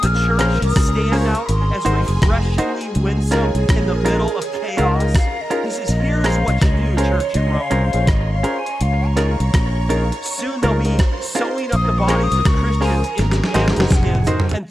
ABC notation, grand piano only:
X:1
M:4/4
L:1/16
Q:"Swing 16ths" 1/4=82
K:Db
V:1 name="Grand piano"
z2 [DFAc] z3 [DFAc] z3 [EGBc] z2 [Bc] [EGBc] z | z2 [EFAB] z3 [EFAB] z3 [EFAB] [EFAB] z2 [EFAB] z | z2 [DFAc] z3 [DFAc] z3 [DFAc] [DFAc] z2 [DFAc] z | z2 [EFAB] z3 [EFAB] z3 [EFAB] [EFAB] z2 [EFAB] z |
z2 [DFAc] z3 [DFAc] z3 [EGBc] [EGBc] z2 [EGBc] z |]